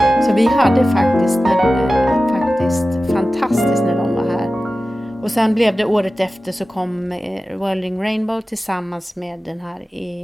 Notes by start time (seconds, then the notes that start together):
0.00 C5 G#5
0.16 A#3 C4 D#4
0.46 C#5 A#5
0.62 F#2 A#3 F#5
0.67 A#4
0.97 G#5
1.02 C5
1.13 F#3 A#3 E4
1.45 A#5
1.50 C#5
1.59 C2 F#5
1.63 A#4
1.90 G#5
1.95 C5
2.07 C4 D#4 D#5 A#5
2.11 A#3
2.41 A5
2.47 C5
2.59 F2
3.09 A3 D#4 F4
3.50 A#2 G#3
3.57 A#3 F5
3.63 C#4
4.08 F4
4.15 A#4
4.24 C#5
4.33 F5
4.42 A#5
4.53 C#6
4.65 F6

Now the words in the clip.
Så vi hade faktiskt, när, eh, faktiskt fantastiskt när de var här. Och sen blev det året efter så kom eh, Whirling Rainbow tillsammans med den här